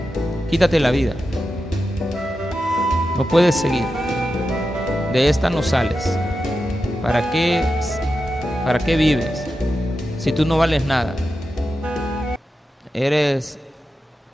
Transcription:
Already playing: upright bass B1
0.14 upright bass A1, grand piano E3 A3 D4 G4 B4, ride
0.53 upright bass G1, hi-hat pedal, ride
0.79 grand piano E3 A3 D4 G4 B4, ride
0.93 upright bass C2, hi-hat pedal
1.07 upright bass A1
1.19 upright bass G1, kick, ride
1.32 upright bass E2, grand piano G3 C4 F#4 B4 D5, snare, ride
1.58 kick
1.71 upright bass G2, snare, hi-hat pedal, ride
1.97 grand piano G3 C4 F#4 B4 D5, kick, ride
2.11 upright bass F#2, tenor saxophone G3, flute E5, ride
2.38 tenor saxophone G3, flute E5
2.51 upright bass E2, tenor saxophone E4, flute B5, ride
2.77 grand piano G3 C4 F#4 B4 D5
2.90 upright bass E2, hi-hat pedal, ride
3.15 ride
3.30 upright bass D2, grand piano E3 A3 D4 G4 B4, tenor saxophone C4, flute A5, hi-hat pedal, ride
3.55 snare
3.67 upright bass C2, grand piano E3 A3 D4 G4 B4, tenor saxophone B3, flute G5, ride
3.82 upright bass A1
3.93 upright bass G1, tenor saxophone B3, flute G5
4.08 upright bass B1, snare, hi-hat pedal, ride
4.33 grand piano F#3 B3 E4 A4 C5, kick, ride
4.48 upright bass A#1, tenor saxophone G3, flute E5, ride
4.74 tenor saxophone G3, flute E5
4.86 upright bass A1, grand piano E3 A3 D4 G4 B4, ride
5.12 muted upright bass stroke
5.25 upright bass C2, hi-hat pedal, ride
5.50 tenor saxophone E3, grand piano E3 A3 D4 G4 B4, flute C5, muted upright bass stroke, ride
5.66 upright bass E2, tenor saxophone G3, flute E5, snare, hi-hat pedal, ride
5.90 tenor saxophone A#3, flute F#5, kick
6.05 upright bass F#2, grand piano G#3 C#4 E4 F#4 A#4, snare, ride
6.30 muted upright bass stroke, kick
6.44 upright bass G#2, grand piano G#3 C#4 E4 F#4 C#5, snare, hi-hat pedal, ride
6.70 kick, ride
6.83 upright bass A#2, grand piano G#3 C#4 E4 F#4 C#5, ride
7.09 tenor saxophone B3, flute G#5, kick
7.23 upright bass F#2, ride
7.48 tenor saxophone A3, flute F#5
7.62 upright bass D2, snare, hi-hat pedal, ride
7.87 tenor saxophone G#3, flute E5, kick, ride
8.01 upright bass C#2, flute F#5, snare, hi-hat pedal, ride
8.05 tenor saxophone A3
8.27 kick, ride
8.41 upright bass B1, grand piano F#3 B3 E4 A4 D5, tenor saxophone B3, flute G#5, ride
8.68 tenor saxophone A3, flute F#5
8.79 upright bass A1, tenor saxophone F#3, flute D5, hi-hat pedal, ride
8.93 snare
9.06 grand piano F#3 B3 E4 A4 C#5, snare, ride
9.20 upright bass C#2, hi-hat pedal, ride
9.33 snare
9.45 snare, ride
9.59 upright bass B1, grand piano F#3 B3 E4 A4 D5, ride
9.99 upright bass A1, hi-hat pedal, ride
10.24 grand piano F#3 B3 E4 A4 D5, ride
10.38 upright bass B1, hi-hat pedal, ride
10.53 snare
10.66 snare
10.78 upright bass F#2, snare, ride
11.02 grand piano G#3 C#4 F#4 B4 E5, kick
11.17 upright bass E2, hi-hat pedal, ride
11.42 ride
11.56 upright bass D2, grand piano G#3 C#4 F#4 B4 E5, ride
11.83 tenor saxophone B3, flute G#5
11.95 upright bass B1, grand piano G#3 B3 E4 F#4 B4, ride
12.23 tenor saxophone B3, flute F#5

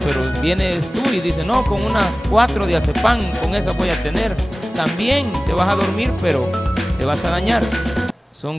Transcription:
Already playing: fingered electric bass C#2, string section F#3 A3 E4 G#4 D#5
0.10 reed electric piano F#3, synth bell F#6, clap, closed hi-hat, muted conga, shaker
0.23 closed hi-hat, shaker
0.33 reed electric piano B3, closed hi-hat, muted conga, high conga, low conga
0.47 reed electric piano A3, shaker
0.58 reed electric piano C#3, string section E3 B3 C#4 C#5, kick, closed hi-hat, muted conga, shaker
0.70 snare, high conga, shaker
0.82 reed electric piano E3, closed hi-hat, muted conga
0.94 snare, shaker
1.05 snare, clap, closed hi-hat, shaker
1.18 muted conga, high conga, shaker
1.29 fingered electric bass C#2, closed hi-hat
1.42 muted conga, shaker
1.52 fingered electric bass G#1, reed electric piano G#3, synth bell B5, closed hi-hat, high conga, shaker
1.66 reed electric piano C#3, synth bell B5, kick, shaker
1.77 fingered electric bass C#2, reed electric piano B2, open hi-hat, muted conga
1.89 reed electric piano G#3, synth bell B5, high conga, low conga, shaker
2.00 reed electric piano B3, synth bell B5, snare, clap, closed hi-hat, muted conga, shaker
2.13 shaker
2.24 fingered electric bass C#2, reed electric piano B3, kick, closed hi-hat, high conga, low conga
2.37 reed electric piano C#3, closed hi-hat, muted conga, shaker
2.48 reed electric piano C#3, string section D#5, closed hi-hat, shaker
2.61 muted conga, high conga, shaker
2.72 reed electric piano E3, closed hi-hat
2.84 kick, shaker
2.96 synth bell F#5, snare, clap, closed hi-hat, muted conga, shaker
3.09 kick, high conga, shaker
3.19 fingered electric bass C#2, closed hi-hat, muted conga
3.32 snare, shaker
3.43 fingered electric bass G#1, reed electric piano G#3, kick, closed hi-hat, high conga, shaker
3.56 reed electric piano C#3, muted conga, shaker
3.67 reed electric piano B2, closed hi-hat
3.79 reed electric piano G#3, snare, muted conga, high conga, low conga, shaker
3.92 reed electric piano B3, clap, closed hi-hat, shaker
4.04 closed hi-hat, shaker
4.15 reed electric piano B3, snare, closed hi-hat, muted conga, high conga, low conga
4.28 reed electric piano C#3, shaker
4.38 string section F#3 A3 E4 G#4 C#5, reed electric piano F#3, kick, closed hi-hat, muted conga, shaker
4.51 snare, high conga, shaker
4.62 reed electric piano A3, closed hi-hat
4.74 snare, muted conga, shaker
4.86 snare, clap, closed hi-hat, shaker
4.99 muted conga, high conga, shaker
5.10 fingered electric bass F#2, closed hi-hat
5.23 shaker
5.34 fingered electric bass C#2, reed electric piano C#4, synth bell B5, closed hi-hat, muted conga, high conga, shaker
5.47 reed electric piano F#3, synth bell B5, kick, shaker
5.57 fingered electric bass F#2, reed electric piano E3, open hi-hat, muted conga
5.70 reed electric piano C#4, synth bell C#6, high conga, low conga, shaker
5.82 reed electric piano E4, synth bell C#6, snare, clap, closed hi-hat, shaker
5.94 muted conga, shaker
6.05 fingered electric bass F#2, reed electric piano E4, kick, closed hi-hat, high conga, low conga
6.18 reed electric piano F#3, closed hi-hat, muted conga, shaker
6.30 reed electric piano F#3, string section F#4, closed hi-hat, shaker
6.42 high conga, shaker
6.53 reed electric piano A3, synth bell E6, closed hi-hat, muted conga
6.66 synth bell E6, kick, shaker
6.77 snare, clap, closed hi-hat, muted conga, shaker
6.90 kick, high conga, shaker
7.01 fingered electric bass F#2, closed hi-hat
7.13 snare, muted conga, low conga, shaker
7.24 fingered electric bass C#2, reed electric piano C#4, closed hi-hat, high conga, shaker
7.38 reed electric piano F#3, muted conga, shaker
7.49 reed electric piano E3, snare, closed hi-hat
7.61 reed electric piano A3, snare, high conga, low conga, shaker
7.72 reed electric piano E3, synth bell F#6, snare, clap, closed hi-hat, muted conga, shaker
7.85 reed electric piano F#3, snare, closed hi-hat, shaker
7.96 fingered electric bass F#2, reed electric piano B3, snare, closed hi-hat, muted conga, high conga, low conga

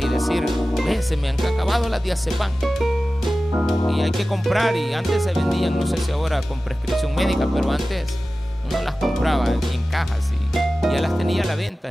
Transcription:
Already playing: hollow-body jazz guitar A#4
0.01 tonewheel organ C2 A#3 D4 D#4 F#4, ride
0.33 tonewheel organ C2
0.47 tonewheel organ A#1, snare, hi-hat pedal, ride
0.77 hollow-body jazz guitar C5, ride
0.94 tonewheel organ B1, hollow-body jazz guitar B4
1.38 tonewheel organ C#2, snare, hi-hat pedal, ride
1.43 hollow-body jazz guitar A4
1.68 snare, ride
1.83 tonewheel organ A#1, ride
2.30 tonewheel organ C2, snare, hi-hat pedal, ride
2.60 hollow-body jazz guitar C#5, ride
2.76 tonewheel organ C#2, ride
2.81 hollow-body jazz guitar A#4
3.22 tonewheel organ D#2, snare, hi-hat pedal, ride
3.27 hollow-body jazz guitar G#4
3.52 tonewheel organ G#3 B3 D#4 F4
3.68 tonewheel organ F2, ride
4.13 tonewheel organ G#2, snare, hi-hat pedal, ride
4.44 hollow-body jazz guitar B4, ride
4.59 tonewheel organ A#2, hollow-body jazz guitar A#4, ride
5.05 tonewheel organ F2, snare, hi-hat pedal, ride
5.09 hollow-body jazz guitar G#4
5.35 tonewheel organ D#2 F#3 A#3 C#4 F4, ride
5.51 tonewheel organ D#2, ride
5.81 ride
5.97 tonewheel organ C#2, snare, hi-hat pedal, ride
6.27 ride
6.42 tonewheel organ A#1, ride
6.87 tonewheel organ B1, snare, hi-hat pedal, ride
6.92 hollow-body jazz guitar D#5
7.17 tonewheel organ G3 A#3 C4 D4 E4, hollow-body jazz guitar C#5, ride
7.33 tonewheel organ C2, ride
7.63 ride
7.79 tonewheel organ A#1, snare, hi-hat pedal, ride
8.08 ride
8.25 tonewheel organ A1
8.70 tonewheel organ G1, hollow-body jazz guitar E5, snare, hi-hat pedal, ride
9.01 tonewheel organ F#3 A#3 B3 C#4 D#4, hollow-body jazz guitar D5, ride
9.16 tonewheel organ B1, ride
9.46 ride
9.62 tonewheel organ D#2, snare, hi-hat pedal, ride
9.92 ride
10.07 tonewheel organ C#2, ride
10.53 tonewheel organ D#2, hollow-body jazz guitar F5, snare, hi-hat pedal, ride
10.82 tonewheel organ F3 G#3 B3 D#4 F4, hollow-body jazz guitar D#5, ride
10.98 tonewheel organ F2, ride
11.44 tonewheel organ G#2, snare, hi-hat pedal, ride

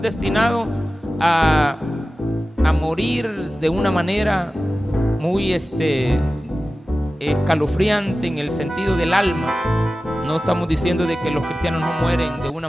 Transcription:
0.10 upright bass E1, grand piano E2
0.15 upright bass F1, grand piano F2
0.20 upright bass F#1, grand piano F#2
0.24 upright bass G1, grand piano G1 G2 D#3 G3 A#3 F4
0.64 upright bass G1, grand piano G1 G2 D#3 G3 A#3 F4
1.03 upright bass G1, grand piano G1 G2 D#3 G3 A#3 F4
1.41 grand piano A1 A2 E3 A3 C#4 G4, upright bass A1
1.80 upright bass E1, grand piano E1 E2 E3 A3 C#4 G4
2.18 grand piano A1 A2 E3 A3 C#4 G4, upright bass A1
2.58 grand piano D2 D3 A3 C4 F#4, upright bass D2
2.97 upright bass A1, grand piano A1 A2 D3 A3 C4 F#4
3.36 upright bass D2, grand piano D2 D3 A3 C4 F#4
3.62 upright bass E1, grand piano E2
3.67 upright bass F1, grand piano F2
3.71 upright bass F#1, grand piano F#2
3.77 upright bass G1, grand piano G1 G2 D3 A3 B3 G4
4.16 upright bass D2, grand piano D2 D3 A3 B3 G4
4.54 grand piano G1 G2 D3 A3 B3 G4, upright bass G1
4.80 upright bass F#1, grand piano F#1
4.84 grand piano G1, upright bass G1
4.88 grand piano G#1, upright bass G#1
4.94 grand piano A1 A2 E3 A3 C#4 G4, upright bass A1
5.33 upright bass E1, grand piano E1 E2 E3 A3 C#4 G4
5.71 grand piano A1 A2 E3 A3 C#4 G4, upright bass A1
5.95 grand piano B1, upright bass B1
6.00 grand piano C2, upright bass C2
6.04 grand piano C#2, upright bass C#2
6.09 grand piano D2 D3 F#3 A3 F#4, upright bass D2
6.49 grand piano A1 A2 D3 F#3 A3 F#4, upright bass A1
6.87 grand piano D2 D3 F#3 A3 F#4, upright bass D2
7.26 grand piano G1 G2 D3 G3 B3 F#4, upright bass G1
7.66 grand piano D2 D3 G3 B3 F#4, upright bass D2
8.06 grand piano B1 B2 D#3 A3 B3 F#4, upright bass B1
8.47 upright bass E2, grand piano E2 E3 G3 B3 F#4
8.69 bandoneon B4 F#5
8.86 upright bass B1, grand piano B1 B2 E3 G3 B3 F#4
9.08 bandoneon G4 B4 E5
9.25 grand piano E2 E3 G3 B3 F#4, upright bass E2
9.47 bandoneon E4 A4 C5
9.64 upright bass A1, grand piano A1 A2 E3 A3 C4 A4
9.85 bandoneon B4
10.04 grand piano E1 E2 E3 A3 C4 A4, upright bass E1, bandoneon C4 E4 A4
10.43 upright bass A1, grand piano A1 A2 E3 A3 C4 A4
10.67 upright bass C#2, grand piano C#2
10.72 upright bass D2, grand piano D2
10.77 upright bass D#2, grand piano D#2 G3
10.81 grand piano E2 E3 B3 G4, upright bass E2
11.04 bandoneon B4 F#5
11.21 upright bass B1, grand piano B1 B2 E3 G3 B3 G4
11.42 bandoneon G4 B4 E5
11.60 upright bass E2, grand piano E2 E3 G3 B3 G4
11.81 bandoneon D#4 F#4 B4
11.99 upright bass B1, grand piano B1 B2 D#3 F#3 B3 F#4
12.21 bandoneon D#5
12.37 grand piano F#1 F#2 D#3 F#3 B3 F#4, upright bass F#1, bandoneon B4 D#5 F#5

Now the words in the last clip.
destinado a, a morir de una manera muy este, escalofriante en el sentido del alma. No estamos diciendo de que los cristianos no mueren de una